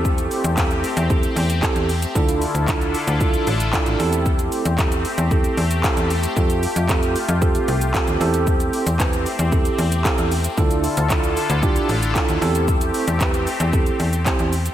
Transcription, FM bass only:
\new Staff \with { instrumentName = "FM bass" } { \clef bass \time 4/4 \key a \minor \tempo 4 = 114 e,8. e,4 e,8. e,8. e,8. | d,8. d,4 d,8. a,,8. a,,16 e,8~ | e,8. e,4 e,8. e,8. e,8. | f,8. f,4 f,8. c,8. dis,16 e,8~ |
e,8. e,4 e,8. e,8. e,8. | d,8. d,4 d,8. a,,8. dis,16 e,8~ | e,8. e,4 e,8. e,8. e,8. | }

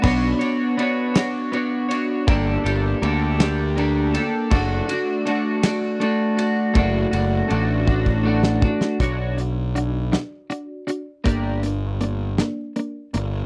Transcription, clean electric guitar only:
\new Staff \with { instrumentName = "Clean electric guitar" } { \time 6/8 \key b \minor \tempo 4. = 53 <b d' fis' cis''>8 <d' fis' cis''>8 <b d' fis' cis''>8 <d' fis' cis''>8 <b d' fis' cis''>8 <d' fis' cis''>8 | <bes d' g' a'>8 <d' g' a'>8 <bes d' g' a'>8 <d' g' a'>8 <bes d' g' a'>8 <d' g' a'>8 | <a d' fis'>8 <d' fis'>8 <a d' fis'>8 <d' fis'>8 <a d' fis'>8 <d' fis'>8 | <a d' fis'>8 <d' fis'>8 <a d' fis'>8 <d' fis'>8 <a d' fis'>8 <d' fis'>8 |
<d' fis' cis''>8 <d' fis'>8 <d' fis'>8 <d' fis'>8 <d' fis'>8 <d' fis'>8 | <bes d' g'>8 <bes d'>8 <bes d'>8 <bes d'>8 <bes d'>8 <bes d'>8 | }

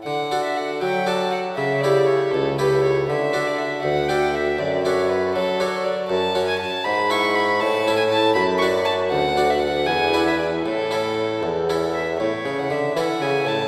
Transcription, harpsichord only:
<<
  \new Staff \with { instrumentName = "Harpsichord" } { \time 6/8 \key d \major \tempo 4. = 79 r8 <d' fis' a'>4. <d' fis' a'>4 | r8 <e' g' a'>4. <e' g' a'>4 | r8 <d' fis' a'>4. <d' fis' a'>4 | r8 <d' fis' a'>4. <d' fis' a'>4 |
\key a \major r8 <cis' fis' cis''>4 r8 <b e' e''>4 | r8 <cis' e' e''>4 r8 <d' fis' d''>4 | r8 <d' fis' d''>4 r8 <d' e' b'>4 | r8 <cis' e' a'>4. <cis' e' a'>4 |
r4. <cis' e' a'>4. | }
  \new Staff \with { instrumentName = "Harpsichord" } { \clef bass \time 6/8 \key d \major d4. fis4. | cis4. cis,4. | d4. d,4. | fis,4. fis4. |
\key a \major fis,4 r8 gis,4. | a,4. fis,4. | d,4. e,4. | a,4. e,4. |
a,8 cis8 d8 e8 cis8 a,8 | }
>>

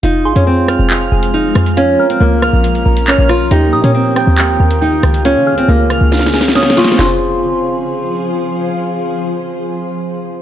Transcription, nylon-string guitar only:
\new Staff \with { instrumentName = "Nylon-string guitar" } { \time 4/4 \key f \minor \tempo 4 = 138 ees'8. des'16 c'2 ees'8 r8 | des'8. c'16 bes2 des'8 f'8 | ees'8. des'16 c'2 ees'8 r8 | des'8. c'16 bes2 des'8 f'8 |
f'2. r4 | r1 | }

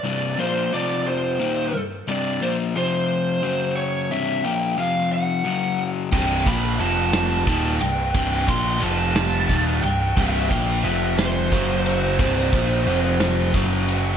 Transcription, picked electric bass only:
\new Staff \with { instrumentName = "Picked electric bass" } { \clef bass \time 6/8 \key f \lydian \tempo 4. = 59 r2. | r2. | r2. | c,,8 bes,,8 f,,4 ees,,8 c,,8 |
c,,8 bes,,8 f,,4 ees,,8 c,,8 | c,,8 bes,,8 f,,4 fis,,4 | c,,8 bes,,8 f,,4 fis,,4 | }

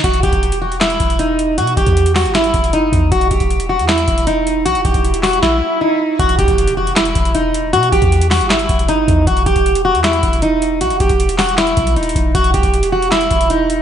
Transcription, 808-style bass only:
\new Staff \with { instrumentName = "808-style bass" } { \clef bass \time 4/4 \key e \minor \tempo 4 = 156 e,,8 dis,,16 e,,4.~ e,,16 e,,4. | b,8 e,,16 e,4 g,,8. e,,8 fis,,8 e,8 | e,,8 e,,16 e,,4 e,8. e,,4. | b,,16 e,,16 e,,16 e,,4~ e,,16 r2 |
e,,8 dis,,16 e,,4.~ e,,16 e,,4. | b,8 e,,16 e,4 g,,8. e,,8 fis,,8 e,8 | e,,8 e,,16 e,,4 e,8. e,,4. | b,,16 e,,16 e,,16 e,,4.~ e,,16 b,,8 dis,,8 e,,8 |
e,,8 dis,,16 e,,4.~ e,,16 e,,4. | }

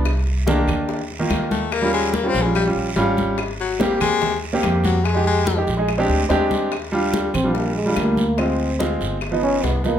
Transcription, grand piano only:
\new Staff \with { instrumentName = "Grand piano" } { \time 4/4 \key ees \major \tempo 4 = 144 r4 <ees bes d'>4~ <ees bes d'>16 r8 <ees bes f'>4 r16 | r16 <g des' f'>8. r16 <g des' f'>16 r16 <g des' f'>16 r16 <g des' f'>8 r16 <g des' f'>4 | r4 <bes c' g'>4~ <bes c' g'>16 r8 <bes c' g'>4 r16 | r16 <aes ees' g'>8. r16 <aes ees' g'>16 r16 <aes ees' aes'>16 r16 <aes c' d' g'>8 r16 <aes c' d' g'>4 |
r8 <g d' f'>4 r16 <g d' f'>8. r16 <g d' f'>8. r8 | <aes c' f'>8. r16 <aes c' f'>4 r16 <f b dis'>8. r8 <f b dis'>8 | }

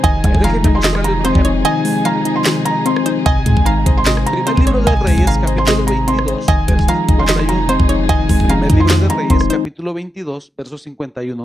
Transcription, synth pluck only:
\new Staff \with { instrumentName = "Synth pluck" } { \time 4/4 \key f \minor \tempo 4 = 149 ees''4 f''4 ees''4 c''8 des''8 | ees''4 f''2~ f''8 c''8 | ees''4 f''4 ees''4 c''8 des''8 | ees''4 f''4 ees''4 r4 |
ees''4 f''4 ees''4 c''8 des''8 | ees''4 f''2~ f''8 c''8 | }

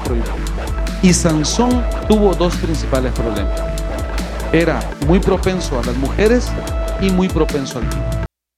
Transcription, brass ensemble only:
\new Staff \with { instrumentName = "Brass ensemble" } { \time 4/4 \key c \major \tempo 4 = 145 r4 r16 <a e' e''>4~ <a e' e''>16 r16 <a e' e''>4~ <a e' e''>16~ | <a e' e''>4~ <a e' e''>16 <a e' e''>16 r2 <a e' e''>8~ | <a e' e''>4~ <a e' e''>16 <a e' e''>4~ <a e' e''>16 <a e' e''>16 r4 r16 | r4 r16 <a e' e''>16 r2 <a e' e''>8~ |
<a e' e''>4~ <a e' e''>16 <a e' e''>4~ <a e' e''>16 r16 <a e' e''>4~ <a e' e''>16 | }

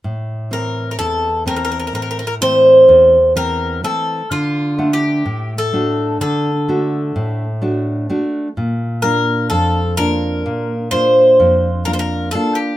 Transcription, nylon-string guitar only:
\new Staff \with { instrumentName = "Nylon-string guitar" } { \time 9/8 \key a \phrygian \tempo 4. = 42 a,8 <e c'>8 e,8 <e a c'>8 a,8 <e a c'>8 e,8 <e c'>8 <e a c'>8 | d8 <a d' fis''>8 a,8 <a d' fis'>8 d8 <a d' fis'>8 a,8 <a d' fis'>8 <a d' fis'>8 | bes,8 <bes d' f'>8 f,8 <bes d' f'>8 bes,8 <bes d' f'>8 f,8 <bes d' f'>8 <bes d' f'>8 | }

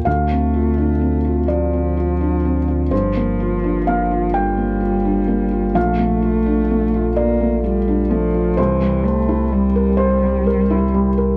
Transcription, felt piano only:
\new Staff \with { instrumentName = "Felt piano" } { \time 6/8 \key d \minor \tempo 4. = 42 << { f''4. d''4. | c''4 f''8 g''4. | f''4. d''4. | c''4. c''4. | } \\ { d,16 c'16 f'16 d'16 c'16 f'8 c'16 f'16 d'16 c'16 f'16 | g,16 bes16 f'16 d'16 bes16 f'8 bes16 f'16 d'16 bes16 f'16 | bes,,16 a16 f'16 d'16 a16 f'8 a16 f'16 d'16 a16 f'16 | c,16 g16 c''16 e'16 g16 bes'8 g16 bes'16 e'16 g16 bes'16 | } >> }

